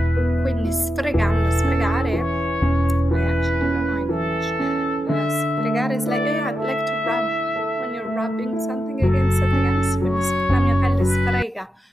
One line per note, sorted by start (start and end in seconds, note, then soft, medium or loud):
0.00 1.11 E1 medium
0.00 1.11 E3 medium
0.00 0.15 B3 medium
0.00 0.64 E4 medium
0.00 0.67 B4 medium
0.17 1.12 B3 medium
0.64 1.13 E4 medium
1.14 2.58 E1 loud
1.14 2.12 E3 medium
1.14 2.15 A4 loud
1.64 2.61 C#4 medium
2.13 3.09 E3 medium
2.13 3.10 C#5 loud
2.62 5.04 E1 loud
2.62 3.60 C#4 medium
3.11 4.08 E3 medium
3.11 4.11 B4 loud
3.61 4.58 C#4 medium
4.09 5.05 E3 medium
4.09 5.09 A4 medium
4.59 5.07 C#4 medium
5.08 8.98 D3 medium
5.08 5.80 E5 loud
5.57 7.50 A3 medium
6.06 7.04 E4 medium
6.06 6.58 D5 loud
6.56 7.54 A4 medium
6.56 8.53 E5 loud
7.06 8.51 E4 medium
7.56 8.99 A4 medium
8.05 9.00 A3 medium
8.53 9.00 E4 soft
9.02 10.45 F#1 loud
9.02 10.00 F#3 medium
9.02 10.05 A4 loud
9.52 10.49 C#4 medium
10.01 10.98 F#3 medium
10.01 11.04 C#5 loud
10.49 11.42 F#1 loud
10.49 11.42 C#4 medium
11.00 11.42 F#3 medium
11.00 11.42 B4 loud